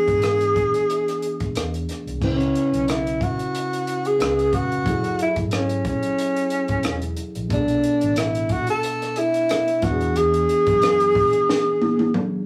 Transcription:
Already playing: tine electric piano E3 B3 D4 G#4, tenor saxophone G#4
0.08 fingered electric bass G#2, kick, closed hi-hat
0.22 cross-stick, closed hi-hat
0.41 closed hi-hat
0.56 kick, closed hi-hat
0.74 closed hi-hat
0.90 closed hi-hat
1.08 cross-stick, closed hi-hat
1.22 closed hi-hat
1.40 kick, closed hi-hat
1.55 fingered electric bass E2, cross-stick, closed hi-hat
1.74 closed hi-hat
1.89 cross-stick, closed hi-hat
2.06 fingered electric bass C2, closed hi-hat
2.18 fingered electric bass C#2, tine electric piano C#3 C#4 E4, kick, crash
2.23 tenor saxophone C#4, tine electric piano B4
2.40 closed hi-hat
2.55 closed hi-hat
2.72 fingered electric bass B1, closed hi-hat
2.88 tenor saxophone E4, cross-stick, closed hi-hat
3.07 closed hi-hat
3.21 tenor saxophone F#4, kick, closed hi-hat
3.39 closed hi-hat
3.55 closed hi-hat
3.73 closed hi-hat
3.87 closed hi-hat
4.05 tenor saxophone G#4, closed hi-hat
4.18 fingered electric bass C#2, tine electric piano C#3 C#4 B4 F5, closed hi-hat
4.22 cross-stick
4.39 closed hi-hat
4.53 fingered electric bass F1, tenor saxophone F#4, kick, closed hi-hat
4.72 closed hi-hat
4.84 fingered electric bass F#1, tine electric piano F#3 E4 G#4, kick, closed hi-hat
4.88 tine electric piano A4
5.04 closed hi-hat
5.19 tenor saxophone E4, closed hi-hat
5.36 fingered electric bass G#1, kick, closed hi-hat
5.51 tenor saxophone C#4, cross-stick, closed hi-hat
5.69 closed hi-hat
5.85 tenor saxophone C#4, kick, closed hi-hat
6.03 closed hi-hat
6.18 closed hi-hat
6.36 closed hi-hat
6.50 closed hi-hat
6.68 kick, closed hi-hat
6.83 fingered electric bass E1, cross-stick, closed hi-hat
7.02 closed hi-hat
7.17 closed hi-hat
7.35 fingered electric bass A#1, closed hi-hat
7.48 fingered electric bass B1, tine electric piano B2 B3 D4, kick, closed hi-hat
7.53 tenor saxophone D4, tine electric piano G#4
7.59 tine electric piano A4
7.68 closed hi-hat
7.83 closed hi-hat
8.01 fingered electric bass A1, closed hi-hat
8.16 tenor saxophone E4, cross-stick, closed hi-hat
8.35 closed hi-hat
8.49 tenor saxophone F#4, kick, closed hi-hat
8.67 tenor saxophone A4, closed hi-hat
8.83 closed hi-hat
9.02 cross-stick, closed hi-hat
9.16 tenor saxophone E4, closed hi-hat
9.34 closed hi-hat
9.49 cross-stick, closed hi-hat
9.68 closed hi-hat
9.82 fingered electric bass E2, tine electric piano E3 B3 D4, tenor saxophone F#4, kick, cross-stick, closed hi-hat
9.86 tine electric piano F#4
9.92 tine electric piano G#4
10.01 closed hi-hat
10.16 fingered electric bass E2, tenor saxophone G#4, closed hi-hat
10.34 closed hi-hat
10.49 closed hi-hat
10.67 fingered electric bass F#2, kick, closed hi-hat
10.82 cross-stick, closed hi-hat
11.00 closed hi-hat
11.15 kick, open hi-hat
11.33 closed hi-hat
11.49 snare
11.82 high tom
11.99 high tom
12.14 mid tom

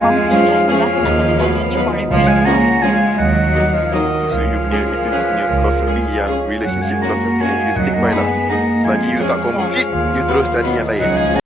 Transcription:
Already playing: double bass section F2, harp F2 G#4, cello section G#3, bassoon F4, flute section F5, oboe G#5
0.14 harp G#3
0.30 cello section F3, french horn section G#3 C#4, viola section G#3, violin section C#4 G#4, harp G#4, flute section C#5, oboe F5
0.51 harp C#5
0.66 cello section F3, french horn section G#3 C#4, viola section G#3, bassoon C#4, violin section C#4 G#4, flute section C#5, oboe F5
0.86 harp C#4
1.03 double bass section D#2, harp D#3, bassoon D#4
1.20 harp B3
1.38 french horn section F#3 B3, viola section F#3, bassoon B3, violin section B3 B4
1.58 harp B5
1.75 viola section F#3, french horn section F#3 B3, violin section B3 B4, bassoon D#4, harp B4
1.94 harp F#4
2.09 double bass section C#2, harp C#3, timpani C#3, cello section F3, bassoon F4, flute section C#5, oboe F5
2.26 cello section G#3, flute section F5, oboe G#5
2.45 french horn section F3 C#4, viola section F3, cello section A#3, violin section C#4 G#4, bassoon C#4, flute section F#5, oboe A#5
2.65 harp G#5
2.82 french horn section F3 C#4, viola section F3, cello section G#3, violin section C#4 G#4, bassoon F4, harp C#5, flute section F5, oboe G#5
3.16 double bass section D#2, harp D#3, cello section F#3, bassoon D#4, flute section D#5, oboe F#5
3.36 harp A#3
3.55 viola section F#3, french horn section F#3 D#4, violin section A#3 D#4
3.73 cello section F3, flute section C#5, oboe F5
3.92 cello section D#3, viola section F#3, french horn section F#3 D#4, violin section A#3 D#4, bassoon F#4, flute section A#4, harp A#4, oboe D#5
4.30 double bass section C#2, harp C#3, cello section F3, bassoon F4, flute section C#5, oboe F5
4.50 harp C#4
4.70 viola section G#3, french horn section G#3 C#4, violin section C#4 G#4, harp G#4, clarinet G#4
4.91 clarinet A#4
5.11 viola section G#3, french horn section G#3 C#4, violin section C#4 G#4, clarinet B4, harp C#5
5.30 harp G#4
5.48 double bass section C#2, harp C#3, clarinet A#4
5.67 harp C#4
5.86 french horn section G#3 C#4, viola section G#3, violin section C#4 G#4, harp G#4, clarinet G#4
6.07 harp G#5
6.25 french horn section G#3 C#4, viola section G#3, violin section C#4 G#4, clarinet C#5
6.46 harp G#4
6.63 double bass section F#2, harp F#2, cello section F#3, bassoon F#4, flute section C#5, oboe F#5
6.82 cello section G#3, harp A#3, flute section F5, oboe G#5
7.02 french horn section A#3 C#4, viola section A#3, cello section A#3, violin section C#4 F#4, harp F#4, flute section F#5, oboe A#5
7.21 harp C#5
7.40 cello section G#3, french horn section A#3 C#4, viola section A#3, violin section C#4 F#4, harp A#4, flute section F5, oboe G#5
7.58 harp F#4
7.75 double bass section F#2, harp F#2, timpani F#2, cello section F#3, bassoon D#4, flute section D#5, oboe F#5
7.93 harp G#3, cello section A#3, flute section F#5, oboe A#5
8.11 viola section G#3, french horn section G#3 D#4, bassoon B3, cello section B3, violin section D#4 G#4, harp G#4, flute section G#5, oboe B5
8.30 harp D#5
8.48 french horn section G#3 D#4, viola section G#3, cello section A#3, bassoon D#4, violin section D#4 G#4, harp G#4, flute section F#5, oboe A#5
8.67 harp D#4
8.84 double bass section F2, harp F2, cello section G#3, bassoon F4, flute section F5, oboe G#5
9.02 harp G#3
9.19 cello section F3, viola section G#3, french horn section G#3 C#4, violin section C#4 G#4, bassoon C#4, harp G#4, flute section C#5, oboe F5
9.39 harp C#5
9.57 cello section F3, viola section G#3, french horn section G#3 C#4, bassoon C#4, violin section C#4 G#4, harp G#4, flute section C#5, oboe F5
9.75 harp C#4
9.92 double bass section D#2, harp D#3, bassoon F4
10.09 harp B3
10.27 viola section F#3, french horn section F#3 B3, violin section B3 B4
10.46 harp B5
10.63 french horn section F#3 B3, viola section F#3, violin section B3 B4, bassoon D#4
10.82 harp F#4
10.98 double bass section C#2, harp C#3, viola section F3, cello section F#3, violin section C#4 G#4, bassoon D#4, flute section D#5, oboe F#5
11.15 cello section G#3, harp C#4, flute section F5, oboe G#5
11.34 french horn section F3 C#4, cello section A#3, bassoon C#4, harp F4, flute section F#5, oboe A#5

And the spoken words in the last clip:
confident you rasa nak settle down dengan dia forever in your life. Oh, okay. Itu so you punya itu you punya philosophy yang relationship philosophy yang you stick by lah. Selagi you tak complete, yes. you terus cari yang lain.